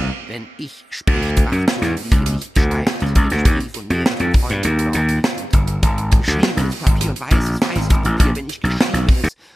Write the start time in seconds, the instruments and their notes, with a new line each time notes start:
1.07 slap bass D2, kick, crash
1.22 closed hi-hat
1.37 kick, closed hi-hat
1.52 slap bass F#2, closed hi-hat
1.68 snare
1.82 slap bass E2, snare, closed hi-hat
1.97 open hi-hat
2.12 slap bass C#2, kick, closed hi-hat
2.26 closed hi-hat
2.42 closed hi-hat
2.55 slap bass D2, kick, closed hi-hat
2.71 closed hi-hat
2.87 snare
3.00 slap bass C#2, closed hi-hat
3.15 slap bass C#2, kick, closed hi-hat
3.30 slap bass D2, snare, closed hi-hat
3.45 slap bass D#2, kick, closed hi-hat
3.60 closed hi-hat
3.74 closed hi-hat
3.90 slap bass F2, closed hi-hat
4.06 snare
4.20 slap bass F2, closed hi-hat
4.34 kick, open hi-hat
4.50 slap bass G2, closed hi-hat
4.63 slap bass D#2, closed hi-hat
4.79 closed hi-hat
4.93 slap bass D#2, closed hi-hat
5.09 closed hi-hat
5.24 snare
5.38 closed hi-hat
5.53 slap bass G1, kick, closed hi-hat
5.67 closed hi-hat
5.83 slap bass G#1, kick, closed hi-hat
5.98 closed hi-hat
6.12 kick, closed hi-hat
6.27 slap bass D2, closed hi-hat
6.43 snare
6.57 slap bass C2, snare, closed hi-hat
6.72 open hi-hat
6.87 slap bass G#1, kick, closed hi-hat
7.01 closed hi-hat
7.16 closed hi-hat
7.31 slap bass A#1, kick, closed hi-hat
7.46 closed hi-hat
7.62 snare
7.75 slap bass G#1, snare, closed hi-hat
7.90 slap bass G#1, kick, closed hi-hat
8.05 slap bass A1, closed hi-hat
8.20 slap bass A#1, kick, closed hi-hat
8.35 closed hi-hat
8.49 closed hi-hat
8.64 slap bass B1, closed hi-hat
8.81 snare
8.93 slap bass B1, snare, closed hi-hat
9.09 kick, open hi-hat
9.23 slap bass D#2, closed hi-hat